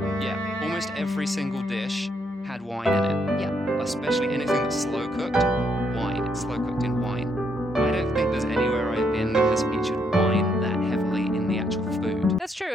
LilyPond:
<<
  \new Staff \with { instrumentName = "Grand piano" } { \time 3/4 \key g \minor \tempo 4 = 75 r2. | \key g \major <g' b' e''>8 d''8 c''8 b'8 <g' b' d''>4 | <b' d'' g''>2. | <fis' a' d''>8 c''8 b'8 a'8 <fis' a' c''>4 |
<fis' a' d''>2. | }
  \new Staff \with { instrumentName = "Grand piano" } { \time 3/4 \key g \minor <g, g' bes' d''>2. | \key g \major g,16 d16 b16 d'16 g'16 d'16 b16 d16 b16 d'16 g'16 b16 | b,,16 b,16 b16 d'16 g'16 d'16 b16 b,16 b16 d'16 g'16 b16 | d,16 a,16 a16 d'16 fis'16 d'16 a16 a,16 a16 d'16 fis'16 a16 |
fis,16 fis16 a16 d'16 a16 d'16 a16 fis16 a16 d'16 a16 fis16 | }
  \new Staff \with { instrumentName = "Cello" } { \clef bass \time 3/4 \key g \minor a4 g4. r8 | \key g \major r2. | r2. | r2. |
r2. | }
>>